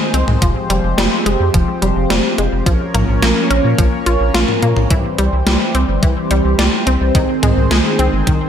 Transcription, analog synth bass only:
0.14 C2
0.28 C2
0.42 F1
0.70 F1
0.84 F1
0.98 F1
1.26 F1
1.40 F2
1.54 F1
1.82 F1
1.96 F1
2.10 F1
2.38 F1
2.52 F1
2.66 A#1
2.94 A#1
3.08 A#1
3.22 A#1
3.50 A#1
3.64 A#2
3.79 A#1
4.07 A#1
4.21 A#1
4.35 A#1
4.63 A#2
4.77 A#1
4.91 C2
5.19 C2
5.33 C2
5.47 C2
5.75 C2
5.89 G1
6.03 C2
6.31 C2
6.45 C2
6.59 C2
6.87 C2
7.01 C2
7.15 C2
7.43 C2
7.57 C2
7.71 C2
7.99 C2
8.13 G1
8.27 C2

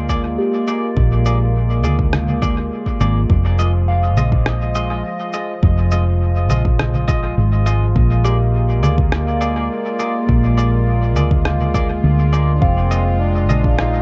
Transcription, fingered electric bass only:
Already playing: D2
0.97 A#1
1.84 D2
3.01 G#1
3.30 F1
4.17 A#1
5.63 F1
6.50 A#1
7.38 G#1
7.96 A#1
8.83 D2
10.29 A#1
11.17 D2
12.04 D2
12.62 F1
13.49 A#1

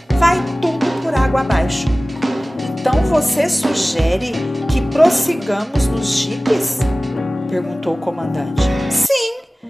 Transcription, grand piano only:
0.09 B2 F#3 G#3 C#4
1.14 B2 F#3 G#3 C#4
1.50 A#2 D#3 F#3 C#4
2.56 A#2 D#3 F#3 C#4
2.92 G#2 D#3 F#3 B3
4.33 A#2 D#3 G3 C#4
4.68 A#2 D#3 G3 C#4
5.74 B2 F#3 G#3 C#4
6.79 B2 F#3 G#3 C#4
7.15 A#2 D#3 F#3 C#4
8.20 A#2 D#3 F#3 C#4
8.57 G#2 D#3 F#3 B3

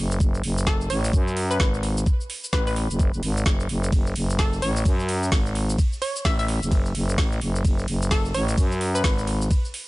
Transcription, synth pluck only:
0.67 A4
0.90 C#5
1.51 B4
2.53 B4
2.67 B4
4.39 A4
4.62 C#5
6.02 C#5
6.25 E5
6.39 E5
8.11 A4
8.35 C#5
8.95 B4

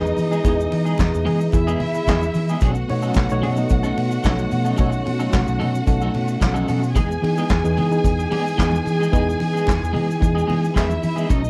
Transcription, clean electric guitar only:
0.03 muted clean electric guitar stroke
0.16 muted clean electric guitar stroke
0.31 G#3 B3 D#4 G#4
0.44 G#3 B3 D#4 G#4
0.58 muted clean electric guitar stroke
0.71 muted clean electric guitar stroke
0.85 G#3 B3 D#4 G#4
1.12 muted clean electric guitar stroke
1.25 G#3 B3 D#4 G#4
1.41 muted clean electric guitar stroke
1.53 muted clean electric guitar stroke
1.67 G#3 B3 D#4 G#4
1.81 muted clean electric guitar stroke
1.95 muted clean electric guitar stroke
2.08 G#3 B3 D#4 G#4
2.23 muted clean electric guitar stroke
2.36 muted clean electric guitar stroke
2.50 G#3 B3 D#4 G#4
2.62 F#3 C#4 D#4 A4
2.76 muted clean electric guitar stroke
2.88 muted clean electric guitar stroke
3.03 F#3 C#4 D#4 A4
3.30 muted clean electric guitar stroke
3.42 F#3 C#4 D#4 A4
3.57 muted clean electric guitar stroke
3.70 muted clean electric guitar stroke
3.83 F#3 C#4 D#4 A4
3.96 muted clean electric guitar stroke
4.11 muted clean electric guitar stroke
4.23 F#3 C#4 D#4 A4
4.38 muted clean electric guitar stroke
4.50 muted clean electric guitar stroke
4.65 F#3 C#4 D#4 A4
4.76 F#3 C#4 D#4 A4
4.92 muted clean electric guitar stroke
5.05 muted clean electric guitar stroke
5.19 F#3 C#4 D#4 A4
5.47 muted clean electric guitar stroke
5.59 F#3 C#4 D#4 A4
5.74 muted clean electric guitar stroke
5.88 muted clean electric guitar stroke
6.02 F#3 C#4 D#4 A4
6.14 muted clean electric guitar stroke
6.28 muted clean electric guitar stroke
6.40 muted clean electric guitar stroke
6.54 F#3 C#4 D#4 A4
6.68 F#3 C#4 D#4 A4
6.83 muted clean electric guitar stroke
6.95 G#3 B3 D#4 G#4
7.10 muted clean electric guitar stroke
7.23 muted clean electric guitar stroke
7.38 G#3 B3 D#4 G#4
7.65 muted clean electric guitar stroke
7.77 G#3 B3 D#4 G#4
7.92 muted clean electric guitar stroke
8.05 muted clean electric guitar stroke
8.19 muted clean electric guitar stroke
8.31 G#3 B3 D#4 G#4
8.46 muted clean electric guitar stroke
8.58 G#3 B3 D#4 G#4
8.73 muted clean electric guitar stroke
8.85 muted clean electric guitar stroke
8.99 G#3 B3 D#4 G#4
9.12 G#3 B3 D#4 G#4
9.27 muted clean electric guitar stroke
9.39 muted clean electric guitar stroke
9.53 G#3 B3 D#4 G#4
9.80 muted clean electric guitar stroke
9.93 G#3 B3 D#4 G#4
10.08 muted clean electric guitar stroke
10.20 muted clean electric guitar stroke
10.35 G#3 B3 D#4 G#4
10.47 G#3 B3 D#4 G#4
10.62 muted clean electric guitar stroke
10.74 G#3 B3 D#4 G#4
10.90 muted clean electric guitar stroke
11.02 muted clean electric guitar stroke
11.16 G#3 B3 D#4 G#4
11.29 F#3 C#4 D#4 A4
11.43 muted clean electric guitar stroke

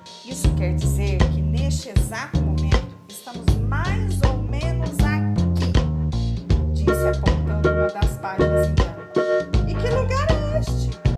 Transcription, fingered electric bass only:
0.45 D#2
0.84 C#2
1.20 D#2
2.35 D#2
3.48 G#1
3.87 F#1
4.24 G#1
4.49 A#1
4.62 B1
5.00 G#2
5.37 F2
5.75 D#2
6.13 A#1
6.51 D#2
6.89 C#2
7.27 D#2
8.40 D#2
9.54 G#1
9.92 F#1
10.30 G#1
10.54 A#1
10.67 B1
11.06 B1

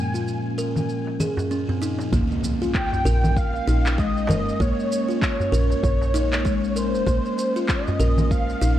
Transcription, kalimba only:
0.14 F4
0.58 A#4
1.20 G#4
1.51 C#4
1.69 C4
1.81 D#4
2.13 A#3
2.62 F4
3.05 A#4
3.67 D#4
3.98 G#3
4.29 A#4
4.60 A#3
5.09 F4
5.52 A#4
6.14 D#4
6.45 G#3
6.76 A#4
7.07 A#3
7.56 F4
8.00 A#4
8.62 D#4

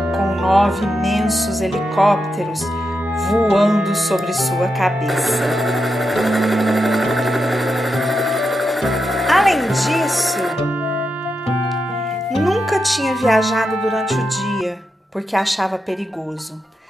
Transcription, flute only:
Already playing: D5
0.37 B4
0.82 F#5
1.27 E5
1.72 F#5
1.94 G#5
2.39 A5
2.61 B5
3.05 G#5
3.49 D5
3.72 E5
4.16 F5
4.38 G5
4.83 F5
5.49 E5
5.94 D5
6.16 C5
6.38 C5
6.84 D5
7.06 E5
7.49 C5
7.93 E5
8.39 D5
8.83 E5
9.04 F5
9.49 G5
9.70 A5
10.14 F5
10.57 D5
10.81 E5
11.25 F5
11.46 G5
11.92 F5
12.34 G5
12.57 A5
13.01 B5
13.22 C6
13.67 G5
14.10 A5
14.33 B5

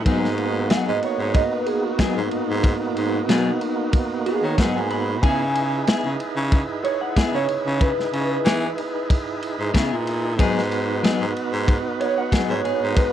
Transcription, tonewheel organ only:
0.05 A#3 B3 D#4 F#4
5.21 D#4 E4 G#4 B4
10.36 B3 D#4 F#4 B4

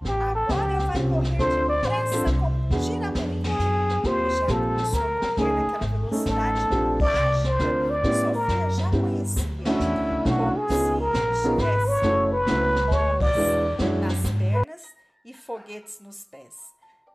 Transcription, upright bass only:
0.05 A1
0.49 C#2
0.94 C2
1.38 D2
1.82 A1
2.26 C2
2.71 E2
3.15 F2
3.59 F#2
4.04 D#2
4.48 A#1
4.92 D2
5.22 muted upright bass stroke
5.37 C#2
5.66 muted upright bass stroke
5.81 G#1
6.10 muted upright bass stroke
6.26 A1
6.70 A#1
7.14 C2
7.59 D2
8.03 A2
8.48 F#2
8.92 G2
9.36 D2
9.80 E2
9.95 D2
10.10 C#2
10.25 B1
10.69 C#2
11.14 A#1
11.58 G#1
12.02 F#1
12.46 C#2
12.90 D2
13.35 E2
13.79 F#2
14.24 G#2

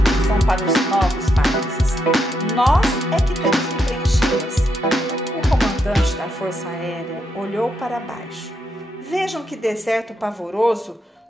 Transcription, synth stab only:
0.67 G3 E4 B4
1.54 G3 E4 B4
2.06 G3 E4 B4
2.93 G3 E4 B4
3.45 G3 E4 B4
4.31 G3 E4 B4
4.83 G3 E4 B4
5.96 G3 E4 B4

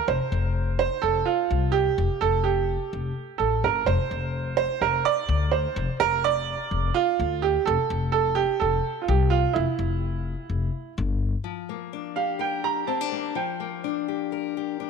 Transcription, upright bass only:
0.08 F1
0.32 F1
1.03 F1
1.51 C2
1.98 F1
2.22 F1
2.93 F1
3.40 A1
3.64 G1
3.87 F1
4.11 F1
4.81 F1
5.29 D2
5.76 F1
6.00 F1
6.71 F1
7.19 D2
7.67 F1
7.90 F1
8.61 F1
9.08 C2
9.56 F1
9.79 F1
10.50 F1
10.98 G1

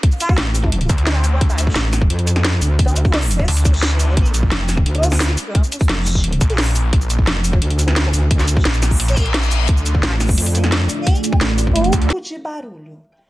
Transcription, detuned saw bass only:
0.89 D2
1.41 D2
3.48 D2
4.17 A#1
6.41 A#1
6.93 A#1
8.65 A#1
9.52 A#1
9.69 D2
11.93 D2

